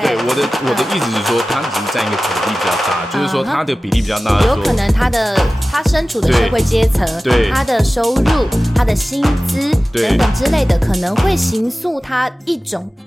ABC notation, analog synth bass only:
X:1
M:4/4
L:1/16
Q:1/4=124
K:Bbdor
V:1 name="Analog synth bass" clef=bass
B,,, z2 B,,,3 B,,,3 B,,, z2 B,,,3 z | B,,, z2 B,,,3 B,,,2 z8 | F,,, z2 F,,,3 F,,,3 F,,, z2 C,,3 z | F,,, z2 F,,,3 F,,,3 F,,, z2 C,,3 z |
B,,, z2 B,,,3 B,,,3 B,,, z2 F,,3 z | B,,, z2 B,,,3 B,,,3 B,,, z2 F,,3 z |]